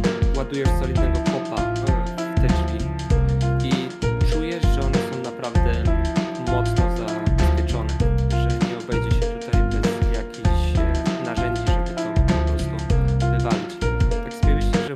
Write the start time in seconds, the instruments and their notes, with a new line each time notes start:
Already playing: upright piano A#3 F4 A#4
0.04 upright piano A#3, snare, clap, closed hi-hat
0.22 kick, snare, closed hi-hat
0.35 closed hi-hat
0.54 closed hi-hat
0.65 upright bass D2, upright piano F3, kick, closed hi-hat
0.84 closed hi-hat
0.95 upright piano E4, kick, closed hi-hat
1.15 closed hi-hat
1.26 snare, clap, closed hi-hat
1.45 closed hi-hat
1.57 upright bass A1, upright piano F4, closed hi-hat
1.76 closed hi-hat
1.87 upright piano F3, kick, closed hi-hat
2.07 closed hi-hat
2.18 upright piano E4, closed hi-hat
2.37 upright bass C2, kick, closed hi-hat
2.49 upright bass D2, upright piano F3, snare, clap, closed hi-hat
2.68 closed hi-hat
2.80 upright bass C#2, closed hi-hat
2.99 closed hi-hat
3.10 upright bass C2, upright piano A#3, kick, closed hi-hat
3.29 closed hi-hat
3.41 upright piano F4, closed hi-hat
3.60 closed hi-hat
3.71 snare, clap, closed hi-hat
3.90 closed hi-hat
4.02 upright bass A#1, upright piano A#4, closed hi-hat
4.21 kick, closed hi-hat
4.32 upright piano A#3, closed hi-hat
4.51 closed hi-hat
4.63 upright bass G1, upright piano F4, kick, closed hi-hat
4.82 closed hi-hat
4.94 upright piano A#3, snare, clap, closed hi-hat
5.13 closed hi-hat
5.24 closed hi-hat
5.44 closed hi-hat
5.55 upright bass D2, upright piano F3, kick, closed hi-hat
5.73 closed hi-hat
5.85 upright piano E4, kick, closed hi-hat
6.05 closed hi-hat
6.16 snare, clap, closed hi-hat
6.35 closed hi-hat
6.47 upright bass A1, upright piano F4, closed hi-hat
6.66 closed hi-hat
6.76 upright piano F3, kick, closed hi-hat
6.96 closed hi-hat
7.08 upright piano E4, closed hi-hat
7.26 upright bass C2, kick, closed hi-hat
7.39 upright bass D2, upright piano F3, snare, clap, closed hi-hat
7.57 closed hi-hat
7.69 upright bass C#2, closed hi-hat
7.89 closed hi-hat
8.00 upright bass C2, upright piano A#3, kick, closed hi-hat
8.18 closed hi-hat
8.31 upright piano F4, closed hi-hat
8.50 closed hi-hat
8.61 snare, clap, closed hi-hat
8.80 closed hi-hat
8.92 upright bass A#1, upright piano A#4, closed hi-hat
9.11 kick, closed hi-hat
9.22 upright piano A#3, closed hi-hat
9.41 closed hi-hat
9.53 upright bass G1, upright piano F4, kick, closed hi-hat
9.71 closed hi-hat
9.84 upright piano A#3, snare, clap, closed hi-hat
10.02 kick, snare, closed hi-hat
10.14 closed hi-hat
10.34 closed hi-hat
10.45 upright bass D2, upright piano F3, kick, closed hi-hat
10.63 closed hi-hat
10.75 upright piano E4, kick, closed hi-hat
10.95 closed hi-hat
11.06 snare, clap, closed hi-hat
11.25 closed hi-hat
11.37 upright bass A1, upright piano F4, closed hi-hat
11.56 closed hi-hat
11.67 upright piano F3, kick, closed hi-hat
11.86 closed hi-hat
11.97 upright piano E4, closed hi-hat
12.16 upright bass C2, kick, closed hi-hat
12.29 upright bass D2, upright piano F3, snare, clap, closed hi-hat
12.47 closed hi-hat
12.59 upright bass C#2, closed hi-hat
12.79 closed hi-hat
12.90 upright bass C2, upright piano A#3, kick, closed hi-hat
13.08 closed hi-hat
13.20 upright piano F4, closed hi-hat
13.40 closed hi-hat
13.51 snare, clap, closed hi-hat
13.70 closed hi-hat
13.81 upright bass A#1, upright piano A#4, closed hi-hat
14.00 kick, closed hi-hat
14.11 upright piano A#3, closed hi-hat
14.31 closed hi-hat
14.43 upright bass G1, upright piano F4, kick, closed hi-hat
14.61 closed hi-hat
14.73 upright piano A#3, snare, clap, closed hi-hat